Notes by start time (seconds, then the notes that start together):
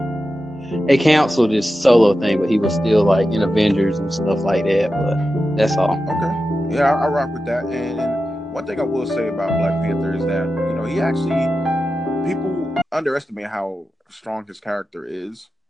Already playing: D2 F3 C4 E4 A4 F5 A5
0.71 F3 C4 E4 A4
1.08 D5
1.89 F3 C4 E4 A4
2.24 C5
2.63 E2 D5
3.03 G3 B3 E4 G4
3.38 A4
3.76 B4
4.17 G3 B3 E4 G4
4.54 D5
4.92 D2 F5
5.34 F3 D4 E4 A4
5.70 G5
6.10 E2 A5
6.49 E3 D4 E4 G4
6.85 G5
7.61 E3 D4 E4 G4
7.98 E5
8.75 E3 D4 E4 G4
9.10 D5
9.48 E2 E5
9.87 E3 C4 D4 G4
10.20 B4
10.57 C5
10.95 E3 C4 D4 G4
11.30 E5
11.65 G5
12.04 E3 C4 D4 G4
12.76 F2 F5